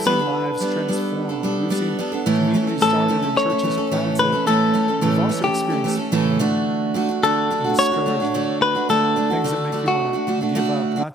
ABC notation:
X:1
M:4/4
L:1/16
Q:1/4=109
K:Amix
V:1 name="Clean electric guitar"
B12 z4 | z4 A4 c6 B2 | A6- A G4 z4 z | z4 A4 c6 B2 |
A6- A F4 z4 z |]
V:2 name="Steel-string acoustic guitar"
[G,B,DA] [B,DA]3 [G,B,DA]2 [G,B,DA]3 [B,DA] [G,B,DA]2 [G,B,DA]2 [G,B,DA] [B,DA] | [A,,E,A,CA]2 [E,A,CA] [A,CA] [A,,E,A,CA]2 [E,A,CA] [A,CA]2 [A,CA] [E,A,CA] [A,CA] [A,,E,A,CA]3 [A,CA] | [A,,E,A,CA]2 [E,A,CA] [A,CA] [A,,E,A,CA]2 [E,A,CA] [A,CA]2 [A,CA] [E,A,CA] [A,CA] [A,,E,A,CA]2 [D,A,DF]2- | [D,A,DF]2 [D,A,DF] [A,DF] [D,A,DF]2 [D,A,DF] [A,DF]2 [A,DF] [D,A,DF] [A,DF] [D,A,DF]3 [A,DF] |
[D,A,DF]2 [D,A,DF] [A,DF] [D,A,DF]2 [D,A,DF] [A,DF]2 [A,DF] [D,A,DF] [A,DF] [D,A,DF]3 [A,DF] |]